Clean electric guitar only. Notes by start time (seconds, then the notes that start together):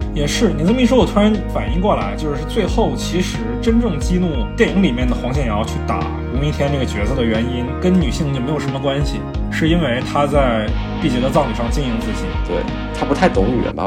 Already playing: D#4 G#4
0.01 G#2
0.35 D#4
0.68 A#4
1.01 B3
1.34 D#4
1.68 A#4
2.01 D#4
2.35 B3
2.68 G#2
3.01 D#4
3.35 A#4
3.68 B3
4.02 D#4
4.35 A#4
4.68 D#4
5.01 B3
5.35 D#3
5.68 F4
6.01 A#4
6.34 D#4
6.68 F4
7.02 A#4
7.34 F4
7.68 D#4
8.01 C#3
8.35 F4
8.68 G#4
9.01 D#4
9.35 G#2
9.68 G#4
10.01 D#4
10.35 B3
10.68 G#2
11.01 D#4
11.35 A#4
11.68 B3
12.01 D#4
12.35 A#4
12.68 D#4
13.01 B3
13.35 G#2
13.68 D#4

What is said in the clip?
也是你这么一说，我突然反应过来，就是最后其实真正激怒电影里面的黄建瑶去打吴明天这个角色的原因，跟女性就没有什么关系，是因为她在毕节的葬礼上经营自己。对。他不太懂女人吧？